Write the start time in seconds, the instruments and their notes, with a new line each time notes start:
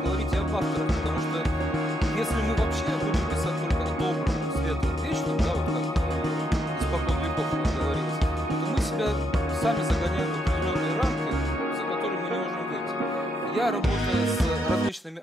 Already playing: tine electric piano D#3 F#3 A#3 C#4 D#4 F4 F#4, tonewheel organ A#4 D#5 C#6 D#6
0.04 fingered electric bass C#2, clean electric guitar C#4 F#4 A#4, open hi-hat
0.19 muted clean electric guitar stroke, closed hi-hat
0.31 fingered electric bass D#2, tine electric piano D#3 F#3 A#3 C#4 D#4, horn section A#3 C#4 F#4 C#5, clean electric guitar C#4 F#4 A#4, kick, closed hi-hat
0.47 muted clean electric guitar stroke, closed hi-hat
0.60 tine electric piano D#3 F#3 A#3 C#4 F4, fingered electric bass D#3, clean electric guitar C#4 F#4 A#4, open hi-hat
0.75 fingered electric bass D#3, clean electric guitar C#4 F#4 A#4, closed hi-hat
0.89 fingered electric bass D#2, kick, snare, closed hi-hat
1.03 fingered electric bass D#2, tine electric piano D#3 F#3 A#3 C#4 F4, muted clean electric guitar stroke, closed hi-hat
1.16 fingered electric bass D#3, clean electric guitar C#4 F#4 A#4, open hi-hat
1.32 muted clean electric guitar stroke, closed hi-hat
1.45 fingered electric bass D#2, tine electric piano D#3 F#3 A#3 C#4 F#4, muted clean electric guitar stroke, kick, closed hi-hat
1.59 clean electric guitar C#4 F#4 C#5, closed hi-hat
1.73 tine electric piano D#3 F#3 A#3 C#4 F4, fingered electric bass D#3, clean electric guitar C#4 F#4 A#4, open hi-hat
1.88 muted clean electric guitar stroke, closed hi-hat
2.01 fingered electric bass D#3, muted clean electric guitar stroke, kick, snare, closed hi-hat
2.15 tine electric piano D#3 F#3 A#3 C#4 F4, muted clean electric guitar stroke, closed hi-hat
2.30 fingered electric bass C#2, clean electric guitar C#4 F#4 A#4, open hi-hat
2.44 clean electric guitar C#4 F#4 A#4, closed hi-hat
2.57 fingered electric bass D#2, tine electric piano D#3 F#3 A#3 C#4 F4, clean electric guitar C#4 F#4 A#4, kick, closed hi-hat
2.72 muted clean electric guitar stroke, closed hi-hat
2.86 tine electric piano D#3 F#3 A#3 C#4 F4, fingered electric bass D#3, muted clean electric guitar stroke, open hi-hat
3.00 fingered electric bass D#3, clean electric guitar C#4 F#4 C#5, closed hi-hat
3.14 fingered electric bass D#2, muted clean electric guitar stroke, kick, snare, closed hi-hat
3.28 fingered electric bass D#2, tine electric piano D#3 F#3 A#3 C#4 F4, clean electric guitar C#4 F#4 A#4, closed hi-hat
3.41 fingered electric bass D#3, muted clean electric guitar stroke, open hi-hat
3.57 muted clean electric guitar stroke, closed hi-hat
3.70 fingered electric bass D#2, tine electric piano D#3 F#3 A#3 C#4 F4, muted clean electric guitar stroke, kick, closed hi-hat
3.85 muted clean electric guitar stroke, closed hi-hat
3.98 tine electric piano D#3 F#3 A#3 C#4 D#4, fingered electric bass D#3, clean electric guitar C#4 F#4 A#4, open hi-hat
4.14 clean electric guitar C#4 F#4 C#5, closed hi-hat
4.27 fingered electric bass D#3, tine electric piano F#5, muted clean electric guitar stroke, kick, snare, closed hi-hat
4.41 tine electric piano D#3 F#3 A#3 C#4 G#4, clean electric guitar C#4 F#4 C#5, closed hi-hat
4.54 fingered electric bass C#2, clean electric guitar C#4 F#4 A#4, tine electric piano C#5, open hi-hat
4.69 muted clean electric guitar stroke, closed hi-hat
4.82 fingered electric bass D#2, tine electric piano D#3 F#3 A#3 C#4 F4, clean electric guitar C#4 F#4 A#4, kick, closed hi-hat
4.97 muted clean electric guitar stroke, closed hi-hat
5.11 tine electric piano D#3 F#3 A#3 C#4 D#4, fingered electric bass D#3, clean electric guitar C#4 F#4 A#4, open hi-hat
5.25 fingered electric bass D#3, clean electric guitar C#4 F#4 A#4, closed hi-hat
5.39 fingered electric bass D#2, kick, snare, closed hi-hat
5.54 fingered electric bass D#2, tine electric piano D#3 F#3 A#3 C#4 F4, muted clean electric guitar stroke, closed hi-hat
5.67 fingered electric bass D#3, clean electric guitar C#4 F#4 A#4, open hi-hat
5.82 muted clean electric guitar stroke, closed hi-hat
5.95 fingered electric bass D#2, tine electric piano D#3 F#3 A#3 C#4 F4, horn section A#3 D#4 F#4 D#5, muted clean electric guitar stroke, kick, closed hi-hat
6.10 clean electric guitar C#4 F#4 C#5, closed hi-hat
6.23 tine electric piano D#3 F#3 A#3 C#4 F4, fingered electric bass D#3, clean electric guitar C#4 F#4 A#4, open hi-hat
6.39 muted clean electric guitar stroke, closed hi-hat
6.51 fingered electric bass D#3, muted clean electric guitar stroke, kick, snare, closed hi-hat
6.67 tine electric piano D#3 F#3 A#3 C#4 F4, muted clean electric guitar stroke, closed hi-hat
6.81 fingered electric bass C#2, clean electric guitar C#4 F#4 A#4, open hi-hat
6.95 clean electric guitar C#4 F#4 A#4, closed hi-hat
7.09 fingered electric bass D#2, tine electric piano D#3 F#3 A#3 C#4 F4, clean electric guitar C#4 F#4 A#4, kick, closed hi-hat
7.23 muted clean electric guitar stroke, closed hi-hat
7.36 tine electric piano D#3 F#3 A#3 C#4 G#4, fingered electric bass D#3, muted clean electric guitar stroke, open hi-hat
7.51 fingered electric bass D#3, clean electric guitar C#4 F#4 C#5, closed hi-hat
7.65 fingered electric bass D#2, muted clean electric guitar stroke, kick, snare, closed hi-hat
7.79 fingered electric bass D#2, tine electric piano D#3 F#3 A#3 C#4 F4, clean electric guitar C#4 F#4 A#4, closed hi-hat
7.93 fingered electric bass D#3, muted clean electric guitar stroke, open hi-hat
8.09 muted clean electric guitar stroke, closed hi-hat
8.21 fingered electric bass D#2, tine electric piano D#3 F#3 A#3 C#4 F4, muted clean electric guitar stroke, kick, closed hi-hat
8.36 muted clean electric guitar stroke, closed hi-hat
8.49 tine electric piano D#3 F#3 A#3 C#4 F#4, fingered electric bass D#3, clean electric guitar C#4 F#4 A#4, open hi-hat
8.65 clean electric guitar C#4 F#4 C#5, closed hi-hat
8.77 fingered electric bass D#3, muted clean electric guitar stroke, kick, snare, closed hi-hat
8.92 tine electric piano D#3 F#3 A#3 C#4 F4, clean electric guitar C#4 F#4 C#5, closed hi-hat
9.04 fingered electric bass C#2, clean electric guitar C#4 F#4 A#4, open hi-hat
9.20 muted clean electric guitar stroke, closed hi-hat
9.33 fingered electric bass D#2, tine electric piano D#3 F#3 A#3 C#4 F4, horn section A#3 C#4 F#4 C#5, clean electric guitar C#4 F#4 A#4, kick, closed hi-hat
9.49 muted clean electric guitar stroke, closed hi-hat
9.61 tine electric piano D#3 F#3 A#3 C#4 F4, fingered electric bass D#3, clean electric guitar C#4 F#4 A#4, open hi-hat
9.77 fingered electric bass D#3, clean electric guitar C#4 F#4 A#4, closed hi-hat
9.90 fingered electric bass D#2, muted clean electric guitar stroke, kick, snare, closed hi-hat
10.05 fingered electric bass D#2, tine electric piano D#3 F#3 A#3 C#4 G#4, muted clean electric guitar stroke, closed hi-hat
10.18 fingered electric bass D#3, clean electric guitar C#4 F#4 A#4, open hi-hat
10.33 muted clean electric guitar stroke, closed hi-hat
10.46 fingered electric bass D#2, tine electric piano D#3 F#3 A#3 C#4 F4, muted clean electric guitar stroke, kick, closed hi-hat
10.61 clean electric guitar C#4 F#4 C#5, closed hi-hat
10.74 tine electric piano D#3 F#3 A#3 C#4 F4, fingered electric bass D#3, clean electric guitar C#4 F#4 A#4, open hi-hat
10.90 muted clean electric guitar stroke, closed hi-hat
11.03 fingered electric bass D#3, muted clean electric guitar stroke, kick, snare, closed hi-hat
11.17 tine electric piano D#3 F#3 A#3 C#4 D#4, muted clean electric guitar stroke, closed hi-hat
11.31 fingered electric bass C#2, clean electric guitar C#4 F#4 A#4, open hi-hat
11.45 clean electric guitar C#4 F#4 A#4, closed hi-hat
11.59 tine electric piano D#3 F#3 A#3 C#4 G#4, clean electric guitar C#4 F#4 A#4
11.74 muted clean electric guitar stroke
11.87 tine electric piano D#3 F#3 A#3 C#4 G#4, muted clean electric guitar stroke
12.04 clean electric guitar C#4 F#4 C#5
12.16 muted clean electric guitar stroke
12.30 tine electric piano D#3 F#3 A#3 C#4 F4, clean electric guitar C#4 F#4 A#4
12.44 muted clean electric guitar stroke
12.59 muted clean electric guitar stroke
12.71 tine electric piano D#3 F#3 A#3 C#4 F4, muted clean electric guitar stroke
12.86 muted clean electric guitar stroke
13.00 tine electric piano D#3 F#3 A#3 C#4 F4, clean electric guitar C#4 F#4 A#4
13.15 clean electric guitar C#4 F#4 C#5
13.28 muted clean electric guitar stroke
13.42 tine electric piano D#3 F#3 A#3 C#4 F4, clean electric guitar C#4 F#4 C#5
13.56 clean electric guitar C#4 F#4 A#4
13.71 muted clean electric guitar stroke
13.84 fingered electric bass G#1, tine electric piano G#3 B3 D#4 F#4 A#4, clean electric guitar B3 F#4 A#4, string section B3 A#4 D#5, tonewheel organ D#5 F#5 G#5 A#5, kick, crash
13.99 muted clean electric guitar stroke, closed hi-hat
14.12 fingered electric bass G#2, clean electric guitar B3 F#4 A#4, open hi-hat
14.26 clean electric guitar B3 F#4 A#4, closed hi-hat
14.40 fingered electric bass D#2, muted clean electric guitar stroke, kick, snare, closed hi-hat
14.55 muted clean electric guitar stroke, closed hi-hat
14.68 fingered electric bass G#2, tine electric piano G#3 B3 D#4 F#4 A#4, clean electric guitar B3 F#4 A#4, open hi-hat
14.83 tine electric piano G#3 B3 D#4 F#4 A#4, muted clean electric guitar stroke, closed hi-hat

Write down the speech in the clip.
говорить и об авторах, потому что если мы вообще будем писать только о добром, светлом, вечном, да, вот как э, испокон веков э, говорилось, то мы себя сами загоняем в определенные рамки, за которые мы не можем выйти. Я работаю с различными